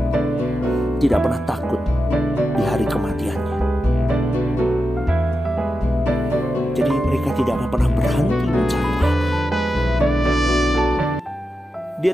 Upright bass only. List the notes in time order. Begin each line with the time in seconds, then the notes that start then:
Already playing: B1
1.12 E2
1.86 B1
3.09 E2
3.59 C#2
3.84 B1
5.07 E2
5.81 B1
7.04 E2
7.53 C#2
7.78 B1
9.01 E2
9.75 B1
10.97 E2